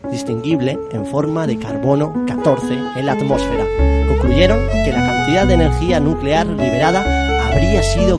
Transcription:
X:1
M:7/8
L:1/8
Q:1/4=128
K:F#m
V:1 name="Violin"
z6 z | z3 B G2 A | B A3 c2 e | f3 z4 |
e f3 e2 d |]
V:2 name="Grand piano"
C A C A C A A, | C G B, G B, G G, | C A C A C A A, | B, G B, G B, G G, |
C A C A C A A, |]
V:3 name="Upright bass" clef=bass
z6 z | z6 z | F,,,2 C,,2 F,,,3 | E,,,2 B,,,2 E,,,3 |
F,,,2 C,,2 F,,,3 |]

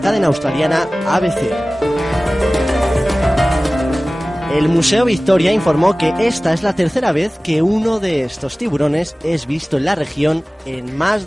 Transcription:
X:1
M:6/8
L:1/16
Q:3/8=53
K:Cdor
V:1 name="Grand piano"
f =e d c B A c d e c d e | [K:F] A3 B c2 d3 e f2 | e12 | [CFa]12- |
[CFa]12 |]
V:2 name="Grand piano" clef=bass
D,3 =E, F,2 G,3 A, B,2 | [K:F] D, E, F, G, A, C B, A, G, F, E, D, | C, D, E, F, E, D, C,3 D, E, F, | F,12- |
F,12 |]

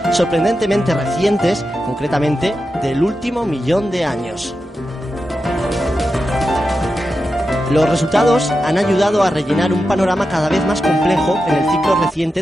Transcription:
X:1
M:2/4
L:1/16
Q:1/4=89
K:F
V:1 name="Upright piano"
f g f3 e f g | f2 a3 g e g | f8- | f6 z [ce] |
[cf] [Bd] [ce] [df]2 [eg] [fa] [eg]- | [eg]3 [df] [ce]2 [df]2 | [d^f] [ce] [df]2 [Ad]4- | [Ad]4- [Ad] z3 |
[K:Cdor] [eg] [fa] [gb] [fa] [eg] [g_c'] [a=c'] [fa] |]
V:2 name="Upright piano"
[F,A]2 [A,CF]2 C,2 [A,CF]2 | [B,,D]2 [B,DF]2 [C,E]2 [B,CE]2 | [F,A]2 [A,CF]2 C,2 [A,CF]2 | [F,A]2 [A,CF]2 C,2 [A,CF]2 |
F,2 [A,CF]2 C,2 [A,CF]2 | F,2 [A,CF]2 C,2 [A,CF]2 | D,2 [A,C^F]2 A,,2 [A,CF]2 | G,,2 [G,=B,F]2 D,,2 [D,,D,]2 |
[K:Cdor] E,2 [G,CE]2 E,2 [G,CE]2 |]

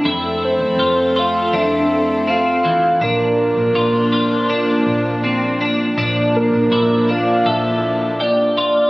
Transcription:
X:1
M:4/4
L:1/16
Q:1/4=81
K:Bblyd
V:1 name="Glockenspiel"
z6 c'8- c'2- | c'2 z12 z2 | z4 d'12 |]
V:2 name="Soft synth lead"
z2 c4 f2 e4 f4 | B12 z4 | z2 B4 f2 e4 d4 |]
V:3 name="Clean electric guitar"
E4 F2 F2 D4 C2 E,2 | D4 F2 F2 D4 C2 D2 | D4 E2 D2 A4 G2 F2 |]
V:4 name="String section"
[A,CA]16 | [F,B,D]16 | [F,B,D]16 |]
V:5 name="Fingered electric bass" clef=bass
F,,3 F,, F,,4 F,,8 | B,,,3 B,,, B,,,6 B,,,6 | B,,,3 B,,, B,,,4 B,,,8 |]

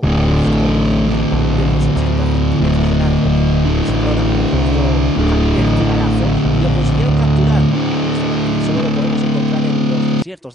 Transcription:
X:1
M:4/4
L:1/8
Q:"Swing" 1/4=94
K:Cmix
V:1 name="Distorted electric guitar" clef=bass
[D,,A,,D,]3 [D,,A,,D,]4- [D,,A,,D,] | [D,,A,,D,]3 [D,,A,,D,]4- [D,,A,,D,] | [D,,A,,D,]3 [D,,A,,D,]4- [D,,A,,D,] | [D,,A,,D,]3 [D,,A,,D,]4- [D,,A,,D,] |]
V:2 name="Picked electric bass" clef=bass
D,,, A,,, A,,,2 B,,,2 D,,2 | D,,,2 D,,,2 A,,,2 C,,2 | D,,, A,,, A,,,2 B,,,2 D,,2 | z8 |]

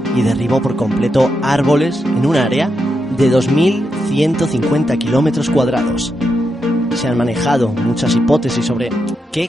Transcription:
X:1
M:4/4
L:1/16
Q:"Swing 16ths" 1/4=105
K:Bbmix
V:1 name="Synth pluck"
[F,A,CG] z2 [F,A,CG] z2 [F,A,CG] z [F,A,CG] z2 [F,A,CG] z2 [F,A,CG] z | [F,A,CG] z2 [F,A,CG] z2 [F,A,CG] z [F,A,CG] z2 [F,A,CG] z2 [F,A,CG] z | [F,B,DB] z2 [F,B,DB] z2 [F,B,DB] z [F,B,DB] z2 [F,B,DB] z2 [F,B,DB] z | [F,B,DB] z2 [F,B,DB] z2 [F,B,DB] z [F,B,DB] z2 [F,B,DB] z2 [F,A,CG] z |]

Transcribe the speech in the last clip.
y derribó por completo árboles en un área de 2.150 kilómetros cuadrados. Se han manejado muchas hipótesis sobre qué